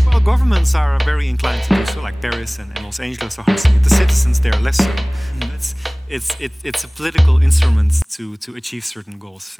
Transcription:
0.12 808-style bass C2, closed hi-hat
0.56 closed hi-hat
1.00 closed hi-hat
1.44 open hi-hat
1.71 snare
1.88 closed hi-hat
2.32 closed hi-hat
2.76 closed hi-hat
3.21 closed hi-hat
3.47 snare
3.64 808-style bass C2, closed hi-hat
3.91 snare
4.09 closed hi-hat
4.52 closed hi-hat
4.79 snare
4.97 closed hi-hat
5.41 closed hi-hat
5.85 closed hi-hat
6.30 closed hi-hat
6.74 closed hi-hat
7.18 808-style bass D2, closed hi-hat
7.62 closed hi-hat

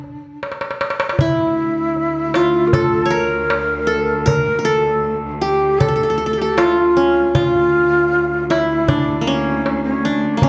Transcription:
Already playing: ney D4, qanun D4
0.04 darbuka ka
0.43 darbuka tek
0.52 darbuka ka
0.61 darbuka tek
0.71 darbuka ka
0.81 darbuka tek
0.90 darbuka ka
1.00 darbuka tek
1.09 ney F4, darbuka ka
1.19 cello section D2, ney E4, qanun E4, darbuka dum
1.96 darbuka ka
2.34 qanun F4, darbuka tek
2.67 ney A#4
2.73 qanun A4, ney A4, darbuka dum
3.06 qanun C#5
3.10 qanun A#4, ney A#4, darbuka ka
3.50 darbuka tek
3.87 qanun A4, darbuka ka
4.26 qanun A#4, ney A#4, darbuka dum
4.59 qanun A#4
4.65 qanun A4, ney A4
5.04 darbuka ka
5.41 ney G4, qanun G4
5.79 ney A4, qanun A4, darbuka dum
5.88 qanun A4
5.96 qanun A4
6.03 qanun A4
6.10 qanun A4
6.18 qanun A4, darbuka ka
6.26 qanun A4
6.33 qanun A4
6.38 ney G4, qanun A4
6.57 ney F4, qanun F4, darbuka tek
6.64 ney E4
6.71 ney F4
6.96 qanun C#4, darbuka ka
7.33 cello section D2, ney F4, qanun F4, darbuka dum
8.13 darbuka ka
8.49 ney E4, qanun E4, darbuka tek
8.88 ney D4, qanun D4, darbuka dum
9.19 qanun A#3, ney D4
9.26 ney C#4, qanun C#4, darbuka ka
9.66 darbuka tek
9.84 ney C#4
10.04 qanun D4, darbuka ka
10.37 qanun A#3
10.42 ney C#4, qanun C#4, darbuka dum

